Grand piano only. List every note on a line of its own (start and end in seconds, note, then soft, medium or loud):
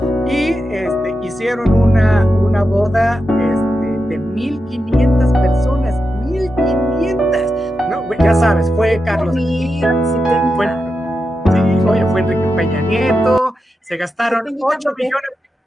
0.00 1.62 B1 soft
0.00 1.62 B2 soft
0.00 0.02 B3 soft
0.00 1.22 B3 medium
0.00 0.02 D#4 soft
0.00 1.22 D#4 soft
0.00 0.02 F#4 soft
0.00 0.86 F#4 soft
0.00 0.03 C#5 medium
0.00 1.22 C#5 medium
0.00 0.85 D#5 medium
0.00 1.68 F#5 medium
0.00 1.67 G#5 medium
0.85 1.63 F#4 medium
0.85 1.69 D#5 medium
1.65 4.88 F#1 soft
1.65 4.88 F#2 soft
1.65 2.85 A3 medium
1.65 2.85 C#4 soft
1.65 1.68 F#4 medium
1.65 1.67 C#5 medium
1.65 2.05 C#5 medium
1.69 2.10 F#4 soft
1.69 2.10 A4 soft
2.10 3.27 F#4 soft
2.10 3.68 A4 soft
2.10 3.28 C#5 medium
3.28 4.48 A3 medium
3.28 4.48 C#4 medium
3.28 4.48 F#4 medium
3.28 4.49 C#5 medium
4.92 8.15 B1 soft
4.92 8.15 B2 soft
4.92 6.12 B3 medium
4.92 6.12 D4 medium
4.92 6.12 F#4 medium
4.92 6.12 B4 medium
4.92 5.32 E5 medium
4.97 5.35 C#5 soft
5.35 6.59 C#5 medium
5.35 6.94 D5 medium
5.35 6.60 F#5 medium
6.57 7.75 B3 medium
6.57 7.76 D4 medium
6.57 7.20 F#4 medium
6.57 7.76 B4 medium
6.57 8.17 C#5 medium
6.57 7.14 E5 medium
7.19 8.17 F#4 medium
7.19 7.75 D5 medium
7.79 8.21 F#5 medium
8.19 11.42 E2 medium
8.19 11.42 E3 medium
8.19 9.38 B3 medium
8.19 9.38 E4 medium
8.19 9.39 G#4 medium
8.19 10.23 B4 medium
8.19 9.38 E5 medium
8.19 10.24 G#5 medium
9.82 11.02 B3 medium
9.82 11.02 E4 medium
9.82 11.02 G#4 medium
9.82 10.63 E5 medium
10.25 11.43 B4 medium
10.25 11.03 G#5 loud
10.64 11.02 E5 medium
11.04 11.43 G#5 medium
11.45 13.38 F#1 medium
11.45 13.38 F#2 medium
11.45 12.65 A3 medium
11.45 12.65 E4 medium
11.45 12.65 F#4 medium
11.45 11.86 A4 medium
11.45 12.65 C#5 medium
11.45 11.89 F#5 medium
11.87 13.08 A4 medium
11.87 13.08 E5 medium
13.08 13.38 A3 medium
13.08 13.38 E4 medium
13.08 13.38 F#4 medium
13.08 13.38 A4 medium
13.08 13.38 E5 medium